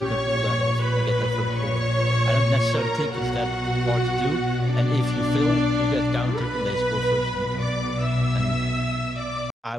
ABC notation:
X:1
M:4/4
L:1/8
Q:1/4=76
K:Edor
V:1 name="Violin section"
c'2 b2 c'3 ^a | f4 d4 | b3 d' e'3 d' |]
V:2 name="Violin section"
c'2 b2 c'3 ^a | f4 d4 | b3 d' e'3 d' |]
V:3 name="Viola section"
c2 B2 c3 ^A | F4 D4 | B3 d e3 d |]
V:4 name="Cello section" clef=bass
^A,,8 | B,,8 | B,,8 |]
V:5 name="Double bass section" clef=bass
^A,,,8 | B,,,8 | B,,,8 |]